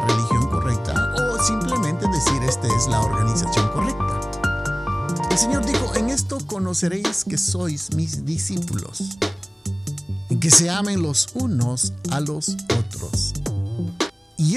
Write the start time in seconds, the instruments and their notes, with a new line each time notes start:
Already playing: synth pluck G2 D3 F3, harmonium G3 D4 F4 A#4
0.09 grand piano D6, snare, closed hi-hat
0.31 808-style bass D2, synth pluck G3, grand piano C6
0.41 closed hi-hat
0.52 synth pluck G2, grand piano D6
0.74 808-style bass A#2, closed hi-hat
0.85 808-style bass D2, closed hi-hat
0.96 808-style bass G1, synth pluck G2, grand piano F6, closed hi-hat
1.17 synth pluck D3, grand piano F6, closed hi-hat
1.39 synth pluck G2, grand piano D6
1.60 synth pluck F3, closed hi-hat
1.69 808-style bass A#2, grand piano C6, closed hi-hat
1.76 closed hi-hat
1.83 closed hi-hat
2.04 808-style bass A#1, synth pluck G3, grand piano A#5
2.15 closed hi-hat
2.26 synth pluck G2, grand piano C6, snare
2.48 808-style bass G2, cross-stick, closed hi-hat
2.70 808-style bass G1, synth pluck G2, harmonium G3 F4 A#4, grand piano C6, closed hi-hat
2.91 808-style bass D2, synth pluck D3, grand piano A#5, closed hi-hat
3.02 808-style bass G1, closed hi-hat
3.13 synth pluck G2, grand piano D6
3.35 synth pluck F3
3.46 grand piano A#5
3.57 grand piano D6, snare, closed hi-hat
3.78 808-style bass G1, synth pluck G3, grand piano C6
3.89 closed hi-hat
4.00 synth pluck G2, grand piano D6
4.22 closed hi-hat
4.33 closed hi-hat
4.44 808-style bass G1, synth pluck G2, grand piano F6, closed hi-hat
4.65 synth pluck D3, grand piano F6, closed hi-hat
4.87 synth pluck G2, grand piano D6
4.98 808-style bass D3
5.09 synth pluck F3, closed hi-hat
5.16 grand piano A#5, closed hi-hat
5.24 808-style bass G1, closed hi-hat
5.31 snare, closed hi-hat
5.52 808-style bass A#1, synth pluck G3
5.63 closed hi-hat
5.74 synth pluck G2, snare
5.95 cross-stick, closed hi-hat
6.18 synth pluck G2, closed hi-hat
6.39 synth pluck D3, closed hi-hat
6.50 closed hi-hat
6.61 synth pluck G2
6.83 synth pluck F3
7.05 snare, closed hi-hat
7.26 synth pluck G3
7.37 closed hi-hat
7.47 synth pluck G2
7.69 closed hi-hat
7.80 closed hi-hat
7.91 synth pluck G2, closed hi-hat
8.13 synth pluck D3, closed hi-hat
8.35 synth pluck G2
8.56 synth pluck F3, closed hi-hat
8.62 closed hi-hat
8.68 closed hi-hat
8.73 closed hi-hat
8.78 closed hi-hat
9.00 synth pluck G3
9.11 closed hi-hat
9.22 synth pluck G2, snare
9.43 closed hi-hat
9.66 synth pluck G2, closed hi-hat
9.87 synth pluck D3, closed hi-hat
9.98 closed hi-hat
10.09 synth pluck G2
10.30 synth pluck F3
10.52 snare, closed hi-hat
10.74 synth pluck G3
10.85 closed hi-hat
10.95 synth pluck G2
11.17 closed hi-hat
11.28 closed hi-hat
11.39 synth pluck G2, closed hi-hat
11.61 synth pluck D3, closed hi-hat
11.83 synth pluck G2
12.04 synth pluck F3, closed hi-hat
12.12 closed hi-hat
12.19 closed hi-hat
12.26 closed hi-hat
12.48 synth pluck G3
12.59 closed hi-hat
12.70 synth pluck G2, snare
12.91 open hi-hat
13.13 808-style bass G1, synth pluck G2, closed hi-hat
13.35 synth pluck D3, closed hi-hat
13.46 808-style bass G2, closed hi-hat
13.57 synth pluck G2
13.68 808-style bass A#2
13.79 808-style bass G2, synth pluck F3
14.00 snare, closed hi-hat